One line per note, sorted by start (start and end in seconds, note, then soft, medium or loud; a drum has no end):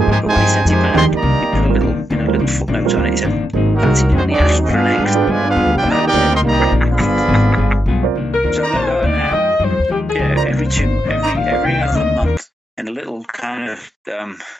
0.07 0.23 G#2 loud
0.07 0.16 C3 medium
0.07 0.15 D#3 medium
0.07 0.26 F3 medium
0.07 0.16 G#3 medium
0.07 0.26 G#3 medium
0.07 0.27 D#4 medium
0.07 0.17 D#4 medium
0.07 0.17 G4 medium
0.07 0.27 G4 medium
0.07 0.17 C5 medium
0.07 0.17 G#5 loud
0.24 0.62 C3 loud
0.24 0.62 D#3 medium
0.24 0.62 G#3 medium
0.24 muted upright bass stroke soft
0.28 0.65 D#4 loud
0.28 0.65 C5 loud
0.28 0.65 G5 loud
0.28 0.64 G#5 loud
0.36 0.64 G2 loud
0.36 0.55 F3 medium
0.36 0.55 G#3 medium
0.36 0.55 D#4 medium
0.36 0.56 G4 medium
0.64 0.93 F2 medium
0.64 0.92 C3 medium
0.64 0.92 D#3 medium
0.64 0.83 F3 medium
0.64 0.92 G#3 medium
0.64 0.84 G#3 medium
0.64 0.84 D#4 medium
0.64 0.85 G4 medium
0.69 0.94 D#4 medium
0.69 0.94 G4 loud
0.69 0.94 C5 loud
0.69 0.94 G#5 loud
0.94 1.10 D#2 loud
0.94 1.09 D#3 medium
0.94 1.02 D#3 medium
0.94 1.12 F3 medium
0.94 1.02 G#3 loud
0.94 1.13 G#3 medium
0.94 1.10 G#3 medium
0.94 1.02 C4 medium
0.94 1.10 D4 medium
0.94 1.13 D#4 medium
0.94 1.10 G4 medium
0.94 1.13 G4 medium
0.94 1.03 G#4 loud
0.94 1.03 D#5 loud
0.94 1.03 G5 loud
0.94 1.03 C6 loud
1.11 1.65 D#3 medium
1.11 1.65 G3 medium
1.11 1.65 A#3 medium
1.11 1.67 G4 medium
1.11 1.66 D5 loud
1.11 1.67 D#5 medium
1.11 1.67 A#5 loud
1.11 muted upright bass stroke soft
1.22 1.39 C2 loud
1.22 1.41 C3 medium
1.22 1.41 D#3 medium
1.22 1.42 A#3 medium
1.22 1.42 D4 medium
1.41 muted upright bass stroke soft
1.52 1.80 G#1 loud
1.52 1.70 C3 medium
1.52 1.70 D#3 medium
1.52 1.71 A#3 medium
1.52 1.71 D4 medium
1.69 1.79 G3 medium
1.69 1.80 C4 medium
1.69 1.80 F4 medium
1.69 1.81 A#4 medium
1.81 1.97 A#1 medium
1.81 1.99 C3 medium
1.81 2.00 D#3 medium
1.81 2.00 A#3 medium
1.81 2.01 D4 medium
1.98 muted upright bass stroke soft
2.10 2.38 D2 loud
2.10 2.28 C3 medium
2.10 2.29 D#3 medium
2.10 2.29 A#3 medium
2.10 2.29 D4 medium
2.27 2.37 G3 medium
2.27 2.38 C4 medium
2.27 2.38 F4 medium
2.27 2.38 A#4 medium
2.39 2.67 C2 medium
2.39 2.57 C3 medium
2.39 2.58 D#3 medium
2.39 2.58 A#3 medium
2.39 2.58 D4 medium
2.68 2.96 A#1 loud
2.68 2.86 C3 medium
2.68 2.86 D#3 medium
2.68 2.87 A#3 medium
2.68 2.87 D4 medium
2.85 3.23 G3 medium
2.85 3.23 C4 medium
2.85 3.23 F4 medium
2.85 3.24 A#4 medium
2.96 3.24 D2 medium
2.96 3.14 C3 medium
2.96 3.15 D#3 medium
2.96 3.15 A#3 medium
2.96 3.15 D4 medium
3.25 3.41 G1 loud
3.25 3.44 C3 medium
3.25 3.44 D#3 medium
3.25 3.44 A#3 medium
3.25 3.44 D4 medium
3.41 muted upright bass stroke soft
3.53 3.82 G#1 medium
3.53 3.73 G#2 medium
3.53 3.73 F#3 medium
3.53 3.69 A#3 medium
3.53 3.73 C4 medium
3.53 3.70 D#4 medium
3.53 3.74 D#4 medium
3.53 3.70 G#4 medium
3.53 3.70 C5 medium
3.71 4.09 D#3 medium
3.71 4.09 F#3 medium
3.71 4.11 G#3 medium
3.71 4.09 A#3 medium
3.71 4.10 D#4 medium
3.75 4.11 F#4 medium
3.75 4.11 A#4 medium
3.83 4.11 C2 loud
3.83 4.01 G#2 medium
3.83 4.02 F#3 medium
3.83 3.98 A#3 medium
3.83 4.02 C4 medium
3.83 3.99 D#4 medium
3.83 4.02 D#4 medium
3.83 3.99 G#4 medium
3.83 3.99 D#5 medium
4.11 4.39 F2 medium
4.11 4.29 G#2 medium
4.11 4.20 D#3 medium
4.11 4.30 F#3 medium
4.11 4.20 F#3 medium
4.11 4.30 C4 medium
4.11 4.20 C4 medium
4.11 4.31 D#4 medium
4.15 4.22 G#3 medium
4.15 4.22 D#4 medium
4.15 4.23 F#4 medium
4.15 4.22 C5 medium
4.29 4.55 D#3 medium
4.29 4.56 F#3 medium
4.29 4.57 C4 medium
4.29 4.56 D4 medium
4.29 4.57 F#4 medium
4.33 4.58 G#4 medium
4.33 4.58 D5 loud
4.40 4.68 D#2 loud
4.40 4.59 G#2 medium
4.40 4.59 F#3 medium
4.40 4.60 C4 medium
4.40 4.60 D#4 medium
4.58 4.70 F#3 medium
4.58 4.70 C4 medium
4.58 4.70 D#4 medium
4.63 4.72 C4 medium
4.63 4.72 F#4 medium
4.63 4.72 G#4 medium
4.63 4.72 D#5 medium
4.69 4.97 G2 medium
4.69 4.88 G3 medium
4.69 4.97 B3 medium
4.69 4.88 B3 medium
4.69 4.96 D4 medium
4.69 4.98 F4 medium
4.69 4.88 F4 medium
4.69 4.88 G#4 medium
4.74 5.01 D4 medium
4.74 5.01 G#4 medium
4.74 5.00 B4 medium
4.74 5.00 F5 loud
4.97 5.26 G#2 medium
4.97 5.16 G3 medium
4.97 5.16 B3 medium
4.97 5.27 B3 medium
4.97 5.27 D4 medium
4.97 5.17 F4 medium
4.97 5.27 G4 medium
4.97 5.17 G#4 medium
5.03 5.29 F4 medium
5.03 5.29 B4 medium
5.03 5.29 D5 medium
5.03 5.29 G5 medium
5.15 5.26 D4 medium
5.15 5.26 F4 medium
5.15 5.26 G#4 medium
5.15 5.26 B4 medium
5.26 5.55 G2 medium
5.26 5.44 D3 medium
5.26 5.44 F3 medium
5.26 5.45 G3 medium
5.26 5.44 G#3 medium
5.26 5.45 B3 medium
5.26 5.45 F4 medium
5.26 5.46 G#4 medium
5.30 5.46 F4 medium
5.30 5.46 B4 medium
5.30 5.46 D5 medium
5.30 5.45 G#5 loud
5.43 5.71 B3 loud
5.43 5.71 D4 loud
5.43 5.72 F4 loud
5.49 5.75 D4 medium
5.49 5.75 G#4 medium
5.49 5.75 B4 medium
5.49 5.75 F5 loud
5.55 5.65 F2 loud
5.55 5.73 G3 medium
5.55 5.74 B3 medium
5.55 5.74 F4 medium
5.55 5.75 G#4 medium
5.65 5.74 D2 medium
5.72 5.83 B1 medium
5.72 5.83 B3 medium
5.72 5.83 D4 medium
5.72 5.84 G4 medium
5.76 5.86 F4 medium
5.76 5.86 B4 medium
5.76 5.86 D5 medium
5.76 5.86 G5 loud
5.84 6.12 D#2 medium
5.84 6.03 C3 medium
5.84 6.01 D#3 loud
5.84 6.03 D#3 medium
5.84 6.01 G3 medium
5.84 5.99 A#3 loud
5.84 6.04 A#3 medium
5.84 6.04 D4 medium
5.89 6.04 G4 loud
5.89 6.04 D5 medium
5.89 6.04 D#5 loud
5.89 6.04 A#5 loud
6.00 6.28 A#3 medium
6.00 6.28 D#4 medium
6.00 6.28 G4 medium
6.06 6.31 D#4 medium
6.06 6.31 A#4 loud
6.06 6.31 D5 loud
6.06 6.31 G5 loud
6.13 6.41 D2 medium
6.13 6.31 C3 medium
6.13 6.32 D#3 medium
6.13 6.32 A#3 medium
6.13 6.29 C4 medium
6.13 6.32 D4 medium
6.13 6.29 F4 medium
6.13 6.29 A#4 medium
6.13 6.29 D5 medium
6.30 6.36 D#3 medium
6.30 6.36 G3 medium
6.30 6.36 C4 medium
6.35 6.39 A#4 loud
6.35 6.39 D#5 medium
6.35 6.39 G5 loud
6.35 6.39 C6 loud
6.42 6.70 C2 medium
6.42 6.61 C3 soft
6.42 6.69 D#3 loud
6.42 6.61 D#3 medium
6.42 6.69 G3 medium
6.42 6.69 A#3 medium
6.42 6.61 A#3 medium
6.42 6.62 D4 medium
6.47 6.72 G4 loud
6.47 6.72 D5 medium
6.47 6.72 D#5 medium
6.47 6.72 A#5 loud
6.59 6.70 C4 medium
6.59 6.70 F4 medium
6.59 6.70 A#4 medium
6.59 6.70 C5 medium
6.71 6.99 A#1 loud
6.71 6.89 C3 medium
6.71 6.89 D#3 medium
6.71 6.89 A#3 medium
6.71 6.90 D4 medium
6.89 7.83 D3 medium
6.89 7.83 F3 medium
6.89 7.83 B3 medium
6.89 7.85 G#4 medium
6.89 7.85 D5 medium
6.89 7.85 F5 loud
6.89 7.85 B5 loud
7.00 7.28 G1 medium
7.00 7.18 G3 medium
7.00 7.18 B3 medium
7.00 7.19 F4 medium
7.00 7.19 G#4 medium
7.27 7.57 G#1 loud
7.27 7.46 G3 medium
7.27 7.47 B3 medium
7.27 7.47 F4 medium
7.27 7.47 G#4 medium
7.57 7.85 G1 medium
7.57 7.75 G3 medium
7.57 7.76 B3 medium
7.57 7.76 F4 medium
7.57 7.76 G#4 medium
7.86 8.14 B1 medium
7.86 8.05 G3 medium
7.86 8.05 B3 medium
7.86 8.06 F4 medium
7.86 8.06 G#4 medium
8.03 8.14 C4 medium
8.03 8.14 F4 medium
8.03 8.15 A#4 medium
8.03 8.15 D5 medium
8.15 8.43 C2 medium
8.15 8.34 C3 medium
8.15 8.34 D#3 medium
8.15 8.35 A#3 medium
8.15 8.35 D4 medium
8.34 8.71 A#4 medium
8.43 8.72 D#2 medium
8.43 8.62 C3 medium
8.43 8.62 D#3 medium
8.43 8.63 A#3 medium
8.43 8.59 C4 medium
8.43 8.63 D4 medium
8.43 8.60 F4 soft
8.43 8.60 A#4 medium
8.43 8.60 D5 medium
8.61 9.00 D#4 medium
8.61 9.00 C5 medium
8.61 9.00 D5 medium
8.61 9.00 A#5 loud
8.73 9.02 A#1 medium
8.73 8.91 C3 soft
8.73 8.92 D#3 soft
8.73 8.92 A#3 soft
8.73 8.92 D4 medium
8.73 9.03 C5 medium
9.01 9.30 D2 medium
9.01 9.20 C3 medium
9.01 9.20 D#3 medium
9.01 9.21 A#3 medium
9.01 9.21 D4 medium
9.01 9.32 D5 loud
9.19 9.58 F4 medium
9.19 9.58 G#4 medium
9.19 9.58 D#5 medium
9.19 9.58 G5 medium
9.31 9.59 F2 medium
9.31 9.49 F3 soft
9.31 9.50 G#3 medium
9.31 9.50 D#4 soft
9.31 9.50 G4 medium
9.31 9.61 D#5 loud
9.60 9.70 G2 medium
9.60 9.78 F3 medium
9.60 9.78 G#3 medium
9.60 9.79 D#4 medium
9.60 9.79 G4 medium
9.64 9.91 C5 loud
9.70 9.79 F2 medium
9.79 9.88 D#2 medium
9.89 10.18 D#2 medium
9.89 10.07 F3 medium
9.89 10.08 G#3 soft
9.89 10.08 D#4 medium
9.89 10.08 G4 medium
9.89 9.99 G4 medium
10.09 10.35 G#4 medium
10.18 10.47 C#2 medium
10.18 10.37 F3 medium
10.18 10.37 G#3 medium
10.18 10.37 D#4 medium
10.18 10.37 G4 medium
10.35 10.46 C4 medium
10.35 10.43 D#4 medium
10.35 10.46 F4 medium
10.35 10.47 A#4 medium
10.35 10.43 C5 medium
10.35 10.43 D5 medium
10.35 10.47 D5 medium
10.35 10.43 A#5 loud
10.47 10.76 C2 medium
10.47 10.65 C3 medium
10.47 10.66 D#3 medium
10.47 10.66 A#3 medium
10.47 10.66 D4 medium
10.58 10.65 A#4 medium
10.67 11.06 C5 medium
10.76 11.05 G1 loud
10.76 10.95 C3 soft
10.76 10.94 D#3 medium
10.76 10.95 A#3 medium
10.76 10.95 D4 medium
11.05 11.34 G#1 medium
11.05 11.23 C3 medium
11.05 11.24 D#3 medium
11.05 11.24 A#3 medium
11.05 11.25 D4 medium
11.09 11.36 D#5 medium
11.23 11.31 D#4 loud
11.23 11.31 C5 medium
11.23 11.31 D5 medium
11.23 11.31 A#5 loud
11.34 11.63 A#1 medium
11.34 11.53 C3 medium
11.34 11.53 D#3 medium
11.34 11.53 A#3 medium
11.34 11.54 D4 medium
11.34 11.65 F5 medium
11.51 11.62 C4 medium
11.51 11.62 F4 medium
11.51 11.62 A#4 medium
11.51 11.63 D5 medium
11.63 11.91 C2 medium
11.63 11.82 C3 medium
11.63 11.83 D#3 medium
11.63 11.83 A#3 medium
11.63 11.83 D4 medium
11.63 11.82 G5 loud
11.82 11.93 F5 medium
11.92 12.21 D2 medium
11.92 12.11 C3 medium
11.92 12.11 D#3 medium
11.92 12.12 A#3 medium
11.92 12.12 D4 medium
11.92 12.23 D#5 loud
12.22 12.37 D#2 medium
12.22 12.37 C3 soft
12.22 12.37 D#3 medium
12.22 12.37 A#3 medium
12.22 12.37 D4 medium
12.22 12.37 A#4 medium